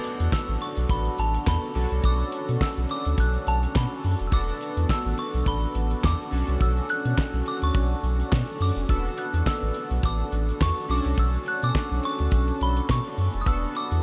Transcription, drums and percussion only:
0.04 closed hi-hat
0.20 closed hi-hat
0.32 kick, snare, clap
0.61 closed hi-hat
0.77 closed hi-hat
0.89 kick, closed hi-hat
1.05 closed hi-hat
1.18 closed hi-hat
1.34 closed hi-hat
1.47 kick, snare, clap
1.75 open hi-hat
1.91 closed hi-hat
2.04 kick, closed hi-hat
2.20 closed hi-hat
2.32 closed hi-hat
2.49 closed hi-hat
2.61 kick, snare, clap
2.77 closed hi-hat
2.89 closed hi-hat
3.05 closed hi-hat
3.18 kick, closed hi-hat
3.34 closed hi-hat
3.47 closed hi-hat
3.63 closed hi-hat
3.75 kick, snare, clap
4.04 open hi-hat
4.19 closed hi-hat
4.32 kick, closed hi-hat
4.48 closed hi-hat
4.61 closed hi-hat
4.77 closed hi-hat
4.89 kick, snare, clap
5.18 closed hi-hat
5.34 closed hi-hat
5.46 kick, closed hi-hat
5.75 closed hi-hat
5.91 closed hi-hat
6.04 kick, snare, clap
6.32 open hi-hat
6.48 closed hi-hat
6.60 kick, closed hi-hat
6.77 closed hi-hat
6.89 closed hi-hat
7.05 closed hi-hat
7.18 kick, snare, clap
7.46 closed hi-hat
7.62 closed hi-hat
7.74 kick, closed hi-hat
8.04 closed hi-hat
8.20 closed hi-hat
8.32 kick, snare, clap
8.60 open hi-hat
8.76 closed hi-hat
8.89 kick, closed hi-hat
9.06 closed hi-hat
9.18 closed hi-hat
9.34 closed hi-hat
9.46 kick, snare, clap
9.62 closed hi-hat
9.75 closed hi-hat
9.91 closed hi-hat
10.03 kick, closed hi-hat
10.32 closed hi-hat
10.49 closed hi-hat
10.61 kick, snare, clap
10.77 closed hi-hat
10.89 open hi-hat
11.05 closed hi-hat
11.18 kick, closed hi-hat
11.34 closed hi-hat
11.46 closed hi-hat
11.63 closed hi-hat
11.75 kick, snare, clap
12.03 closed hi-hat
12.19 closed hi-hat
12.31 kick, closed hi-hat
12.48 closed hi-hat
12.61 closed hi-hat
12.77 closed hi-hat
12.89 kick, snare, clap
13.18 open hi-hat
13.33 closed hi-hat
13.46 kick, closed hi-hat
13.75 closed hi-hat
13.91 closed hi-hat

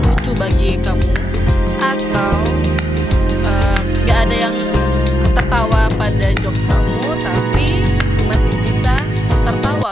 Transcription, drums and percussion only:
0.03 kick, closed hi-hat, high bongo, high conga, cabasa
0.18 finger snap, kick, cabasa
0.36 closed hi-hat, cabasa
0.51 kick, closed hi-hat, cabasa
0.68 closed hi-hat, high bongo, high conga, cabasa
0.84 cabasa
1.02 kick, closed hi-hat, cabasa
1.15 finger snap, closed hi-hat, high conga, cabasa
1.34 closed hi-hat, high bongo, cabasa
1.47 kick, low conga, cabasa
1.66 high conga, cabasa
1.81 closed hi-hat, high bongo, cabasa
1.99 closed hi-hat, cabasa
2.13 high conga, low conga, cabasa
2.32 cabasa
2.45 closed hi-hat, high bongo, cabasa
2.64 closed hi-hat, high conga, cabasa
2.79 finger snap, cabasa
2.97 closed hi-hat, high bongo, cabasa
3.11 kick, closed hi-hat, cabasa
3.29 closed hi-hat, high conga, cabasa
3.44 cabasa
3.61 kick, closed hi-hat, high bongo, cabasa
3.76 finger snap, closed hi-hat, high conga, cabasa
3.95 closed hi-hat, cabasa
4.09 kick, high bongo, low conga, cabasa
4.26 high conga, cabasa
4.41 closed hi-hat, cabasa
4.60 closed hi-hat, cabasa
4.74 high bongo, high conga, cabasa
4.93 cabasa
5.07 closed hi-hat, cabasa
5.25 kick, closed hi-hat, high bongo, high conga, cabasa
5.39 finger snap, kick, cabasa
5.57 closed hi-hat, cabasa
5.72 kick, closed hi-hat, cabasa
5.90 closed hi-hat, high bongo, high conga, cabasa
6.05 cabasa
6.23 kick, closed hi-hat, cabasa
6.37 finger snap, closed hi-hat, high bongo, high conga, cabasa
6.55 closed hi-hat, cabasa
6.70 kick, low conga, cabasa
6.87 high conga, cabasa
7.02 closed hi-hat, high bongo, cabasa
7.21 closed hi-hat, cabasa
7.35 high conga, low conga, cabasa
7.53 high bongo, cabasa
7.68 closed hi-hat, cabasa
7.85 closed hi-hat, high conga, cabasa
8.00 finger snap, cabasa
8.19 closed hi-hat, high bongo, cabasa
8.33 kick, closed hi-hat, cabasa
8.52 closed hi-hat, high conga, cabasa
8.66 high bongo, cabasa
8.84 kick, closed hi-hat, cabasa
8.98 finger snap, closed hi-hat, high conga, cabasa
9.17 closed hi-hat, cabasa
9.31 kick, high bongo, low conga, cabasa
9.49 closed hi-hat, high conga, cabasa
9.63 closed hi-hat, cabasa

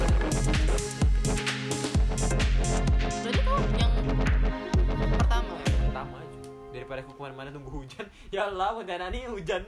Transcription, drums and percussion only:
0.08 kick, closed hi-hat
0.21 cross-stick
0.32 open hi-hat, ride
0.44 closed hi-hat
0.54 kick, clap, closed hi-hat
0.68 open hi-hat
0.78 open hi-hat, ride
0.91 closed hi-hat
1.01 kick, closed hi-hat
1.25 open hi-hat, ride
1.37 clap, closed hi-hat
1.47 clap, closed hi-hat
1.71 snare, open hi-hat, ride
1.84 snare, closed hi-hat
1.94 kick, closed hi-hat
2.18 open hi-hat
2.31 closed hi-hat
2.40 kick, clap, closed hi-hat
2.64 open hi-hat
2.77 closed hi-hat
2.87 kick, closed hi-hat
3.00 clap
3.11 open hi-hat
3.24 closed hi-hat
3.33 kick, clap, closed hi-hat
3.57 open hi-hat
3.70 closed hi-hat
3.81 kick
4.04 open hi-hat
4.17 closed hi-hat
4.27 kick, clap
4.40 open hi-hat
4.50 open hi-hat
4.74 kick
4.97 open hi-hat
5.09 clap
5.20 kick, clap
5.66 kick, snare, clap

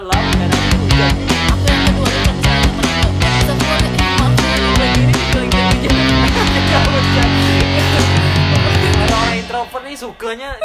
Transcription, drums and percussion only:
0.13 kick, ride
0.33 kick, ride
0.52 snare, ride
0.71 kick, ride
0.91 kick, ride
1.10 kick, ride
1.29 snare, ride
1.49 kick, ride
1.67 kick, ride
1.87 kick, ride
2.05 snare, ride
2.24 kick, ride
2.44 kick, ride
2.63 kick, ride
2.83 snare, ride
3.02 kick, ride
3.22 kick, crash
3.41 kick, ride
3.60 snare, ride
3.79 kick, ride
3.98 kick, ride
4.18 kick, ride
4.37 snare, ride
4.57 ride
4.76 kick, ride
4.95 kick, ride
5.13 snare, ride
5.33 kick, ride
5.52 kick, ride
5.71 kick, ride
5.90 kick
6.09 floor tom
6.28 kick, crash
6.47 kick, crash
6.67 crash
6.85 kick, crash
7.04 crash
7.22 kick, crash
7.42 crash
7.60 kick, crash
7.79 crash
7.99 snare
8.17 high tom
8.36 high tom
8.55 mid tom
8.75 mid tom
8.94 floor tom
9.08 kick, snare, crash

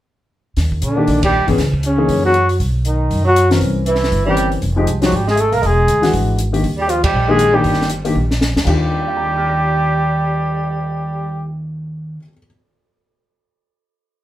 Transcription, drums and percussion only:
0.57 kick, snare, open hi-hat
0.72 kick
0.82 closed hi-hat
1.07 kick, open hi-hat
1.23 kick, ride
1.48 kick, open hi-hat
1.58 kick, snare, open hi-hat
1.73 kick
1.83 closed hi-hat
2.09 kick, open hi-hat
2.34 closed hi-hat
2.49 open hi-hat
2.60 kick, open hi-hat
2.85 closed hi-hat
3.11 kick, open hi-hat
3.36 closed hi-hat
3.51 snare, open hi-hat
3.61 kick, open hi-hat
3.86 closed hi-hat
3.95 snare
4.03 snare
4.12 kick, open hi-hat
4.37 closed hi-hat
4.52 open hi-hat
4.62 kick, open hi-hat
4.87 closed hi-hat
5.02 snare, open hi-hat
5.12 kick, open hi-hat
5.28 snare
5.37 closed hi-hat
5.52 open hi-hat
5.63 kick, open hi-hat
5.88 closed hi-hat
6.03 snare, open hi-hat
6.13 kick, open hi-hat
6.38 closed hi-hat
6.54 open hi-hat
6.64 kick, open hi-hat
6.89 closed hi-hat
7.04 kick, ride
7.39 closed hi-hat
7.64 kick, open hi-hat
7.73 snare
7.82 snare
7.89 closed hi-hat
8.05 open hi-hat
8.31 snare
8.41 snare
8.57 snare
8.67 kick, crash
8.82 cymbal swell

